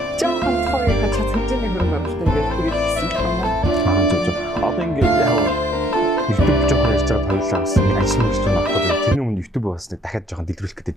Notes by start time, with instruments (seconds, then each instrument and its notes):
Already playing: upright bass D2, steel-string acoustic guitar D3 A3 C4 F4, fiddle D5, soprano saxophone D5
0.21 steel-string acoustic guitar D3 A3 C4 F4, soprano saxophone E5, fiddle E5
0.42 upright bass D2, steel-string acoustic guitar D3 A3 C4 F4, soprano saxophone F5, fiddle F5, bodhran
0.66 steel-string acoustic guitar D3 A3 C4 F4, soprano saxophone F5, bodhran
0.77 bodhran
0.87 upright bass G1, steel-string acoustic guitar G3 A#3 D4 G4, soprano saxophone D5, fiddle D5, bodhran
1.12 soprano saxophone C5, fiddle C5, bodhran
1.34 steel-string acoustic guitar G3 A#3 D4 G4, soprano saxophone A#4, fiddle A#4, bodhran
1.60 steel-string acoustic guitar G3 A#3 D4 G4
1.80 upright bass E2, steel-string acoustic guitar G3 A#3 D4 G4, bodhran
2.04 steel-string acoustic guitar G3 A#3 D4 G4, bodhran
2.17 bodhran
2.25 upright bass A1, steel-string acoustic guitar A2 E3 A3 C4 E4, soprano saxophone A4, fiddle A4, bodhran
2.50 soprano saxophone C5, fiddle C5, bodhran
2.68 soprano saxophone D5, fiddle E5
2.72 steel-string acoustic guitar E3 A3 C4 E4, fiddle D5, bodhran
2.96 steel-string acoustic guitar E3 A3 C4 E4, soprano saxophone E5, fiddle E5
3.16 upright bass A1, steel-string acoustic guitar E3 A3 C4, soprano saxophone C5, fiddle C5, bodhran
3.20 steel-string acoustic guitar E4
3.43 steel-string acoustic guitar E3 A3 C4 E4, soprano saxophone A4, fiddle A4, bodhran
3.54 bodhran
3.63 steel-string acoustic guitar D2 A2 D3 A3 D4 F4, upright bass D2, soprano saxophone D5, fiddle D5, bodhran
3.89 bodhran
4.10 steel-string acoustic guitar D3 A3 D4 F4, bodhran
4.35 steel-string acoustic guitar D3 A3 D4 F4
4.55 upright bass D2, steel-string acoustic guitar D3 A3 D4 F4, bodhran
4.80 steel-string acoustic guitar D3 A3 D4 F4, bodhran
4.92 bodhran
5.01 steel-string acoustic guitar D2 A2 D3 A3 D4 F4, upright bass D2, soprano saxophone F5, fiddle F5, bodhran
5.27 soprano saxophone D5, bodhran
5.38 bodhran
5.47 steel-string acoustic guitar D3 A3 D4 F4, soprano saxophone C5, fiddle C5, bodhran
5.72 steel-string acoustic guitar D3 A3 D4 F4, soprano saxophone A#4
5.93 steel-string acoustic guitar D3 A3 D4 F4, fiddle A4, soprano saxophone A4, bodhran
6.17 steel-string acoustic guitar D3 A3 D4 F4, soprano saxophone C5, fiddle C5, bodhran
6.32 soprano saxophone E5
6.38 upright bass C2, steel-string acoustic guitar C3 E3 G3 D4 G4, fiddle D5, soprano saxophone D5, bodhran
6.64 bodhran
6.85 steel-string acoustic guitar E3 G3 D4 G4, bodhran
7.30 steel-string acoustic guitar E3 G3 D4 G4, bodhran
7.55 bodhran
7.70 fiddle D5
7.76 upright bass G1, steel-string acoustic guitar G3 A#3 D4 G4, soprano saxophone C5, fiddle C5, bodhran
8.01 soprano saxophone A#4, bodhran
8.11 bodhran
8.20 steel-string acoustic guitar G3 A#3 D4 G4, fiddle C5, soprano saxophone C5, bodhran
8.46 steel-string acoustic guitar G3 A#3 D4 G4, fiddle D5, soprano saxophone D5
8.66 steel-string acoustic guitar G3 A#3 D4 G4, fiddle E5, soprano saxophone E5, bodhran
8.73 fiddle E5
8.80 fiddle E5
8.90 soprano saxophone D5, fiddle D5, bodhran
9.11 upright bass C2, steel-string acoustic guitar C3 E3, soprano saxophone C5, fiddle C5, bodhran